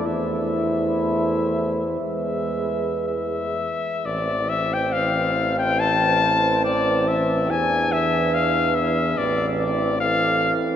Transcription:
X:1
M:4/4
L:1/16
Q:1/4=70
K:Am
V:1 name="Cornet"
e8 e4 e4 | d2 e g f3 g a4 d2 e2 | ^g2 e2 f2 e2 d2 d2 f3 z |]
V:2 name="French horn section"
c8 B6 z2 | c16 | B12 A4 |]
V:3 name="Trombone section"
E12 z4 | C16 | D8 C8 |]
V:4 name="Trombone" clef=bass
A,8 ^G,6 z2 | E,16- | E,8 E,8 |]
V:5 name="Tuba" clef=bass
E,,8 E,,6 z2 | A,,,16 | E,,8 A,,,6 z2 |]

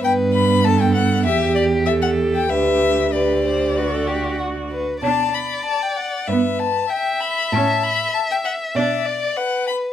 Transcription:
X:1
M:4/4
L:1/16
Q:1/4=97
K:G
V:1 name="Violin"
g2 b2 a g f2 e2 d2 e f2 g | e4 d8- d2 z2 | [K:Bm] a2 b2 a g f2 e2 a2 g2 b2 | a2 b2 a g f2 e2 d2 f2 b2 |]
V:2 name="Violin"
B4 A4 G4 A4 | B4 B2 c2 B A G2 F2 B2 | [K:Bm] d8 B4 e4- | e8 d4 B4 |]
V:3 name="Viola"
B,8 G4 G4 | G4 G4 F6 z2 | [K:Bm] D2 z6 B,2 z6 | C2 z6 D2 z6 |]
V:4 name="Cello" clef=bass
G,,8 E,,8 | D,,12- D,,2 z2 | [K:Bm] B,,4 z4 G,,4 z4 | A,,4 z4 B,,4 z4 |]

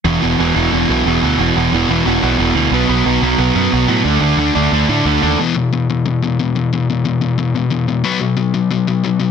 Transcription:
X:1
M:4/4
L:1/8
Q:1/4=180
K:Bdor
V:1 name="Overdriven electric guitar" clef=bass
[E,,B,,E,] [E,,B,,E,] [E,,B,,E,] [E,,B,,E,] [E,,B,,E,] [E,,B,,E,] [E,,B,,E,] [E,,B,,E,] | [E,,B,,E,] [E,,B,,E,] [E,,B,,E,] [E,,B,,E,] [E,,B,,E,] [E,,B,,E,] [E,,B,,E,] [E,,B,,E,] | [B,,F,B,] [B,,F,B,] [B,,F,B,] [B,,F,B,] [B,,F,B,] [B,,F,B,] [B,,F,B,] [B,,F,B,] | [D,A,D] [D,A,D] [D,A,D] [D,A,D] [D,A,D] [D,A,D] [D,A,D] [D,A,D] |
z8 | z8 | z8 |]
V:2 name="Distorted electric guitar" clef=bass
[E,,B,,E,] [E,,B,,E,] [E,,B,,E,] [E,,B,,E,] [E,,B,,E,] [E,,B,,E,] [E,,B,,E,] [E,,B,,E,] | [E,,B,,E,] [E,,B,,E,] [E,,B,,E,] [E,,B,,E,] [E,,B,,E,] [E,,B,,E,] [E,,B,,E,] [E,,B,,E,] | [B,,F,B,] [B,,F,B,] [B,,F,B,] [B,,F,B,] [B,,F,B,] [B,,F,B,] [B,,F,B,] [B,,F,B,] | [D,A,D] [D,A,D] [D,A,D] [D,A,D] [D,A,D] [D,A,D] [D,A,D] [D,A,D] |
[E,,B,,E,] [E,,B,,] [E,,B,,] [E,,B,,] [E,,B,,] [E,,B,,] [E,,B,,] [E,,B,,] | [E,,B,,] [E,,B,,] [E,,B,,] [E,,B,,] [E,,B,,] [E,,B,,] [E,,B,,] [E,,B,,] | [B,,F,B,] [B,,F,] [B,,F,] [B,,F,] [B,,F,] [B,,F,] [B,,F,] [B,,F,] |]
V:3 name="Picked electric bass" clef=bass
E,,, E,,, E,,, E,,, E,,, B,,, E,,, D,, | E,,, E,,, E,,, E,,, E,,, B,,, E,,, D,, | B,,, B,,, B,,, B,,, B,,, F,, B,,, A,, | D,, D,, D,, D,, D,, A,, D,, ^D,, |
z8 | z8 | z8 |]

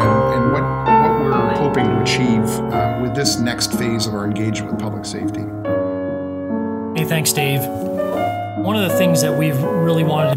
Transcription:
X:1
M:3/4
L:1/16
Q:1/4=69
K:C#phr
V:1 name="Upright piano"
[^B^b]4 [Aa]2 [Gg]2 [Ff]4 | [^E^e]8 z4 | c8 f3 d | =f4 c4 _c3 ^d |]
V:2 name="Upright piano" clef=bass
^B,,,2 ^B,,2 A,2 F,2 B,,2 A,2 | C,,2 G,,2 G,2 G,,2 G,2 G,,2 | F,,2 C,2 A,2 F2 C2 F,2 | _A,,,2 _A,,2 _C2 =F2 _A2 =F,2 |]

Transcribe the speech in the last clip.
and, and what, what we're hoping to achieve um, with this next phase of our engagement with public safety? Hey, thanks, Dave. One of the things that we've really wanted to